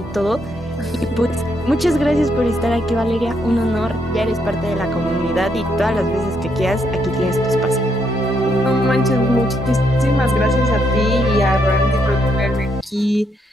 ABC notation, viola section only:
X:1
M:4/4
L:1/8
Q:1/4=75
K:Emix
V:1 name="Viola section"
z2 A2 G4 | F3 E3 G2 | A4 =G4 | =c4 d2 c z |]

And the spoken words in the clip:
y todo. Y pues muchas gracias por estar aquí, Valeria. Un honor. Ya eres parte de la comunidad y todas las veces que quieras, aquí tienes tu espacio. No manches, muchísimas gracias a ti y a Randy por tenerme aquí.